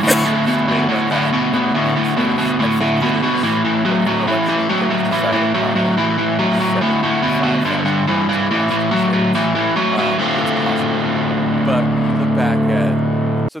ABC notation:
X:1
M:4/4
L:1/8
Q:1/4=142
K:Dm
V:1 name="Overdriven electric guitar" clef=bass
[D,,A,,] [D,,A,,] [D,,=B,,] [D,,B,,] [D,,A,,] [D,,A,,] [D,,B,,] [D,,B,,] | [D,,A,,] [D,,A,,] [D,,=B,,] [D,,B,,] [D,,A,,] [D,,A,,] [D,,B,,] [D,,B,,] | [A,,E,] [A,,E,] [A,,^F,] [A,,F,] [A,,E,] [A,,E,] [A,,F,] [A,,F,] | [A,,E,] [A,,E,] [A,,^F,] [A,,F,] [A,,E,] [A,,E,] [A,,F,] [A,,F,] |
[D,,A,,] [D,,A,,] [D,,=B,,] [D,,B,,] [G,,D,] [G,,D,] [G,,E,] [G,,E,] | [A,,E,] [A,,E,] [A,,^F,] [A,,F,] [A,,E,] [A,,E,] [A,,F,] [A,,F,] | [D,,A,,D,A,CF]8- | [D,,A,,D,A,CF]8 |]